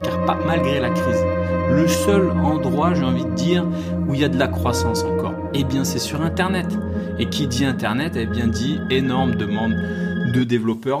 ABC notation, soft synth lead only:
X:1
M:4/4
L:1/8
Q:1/4=46
K:Fm
V:1 name="Soft synth lead"
c6 z B | c d c B A G A2 |]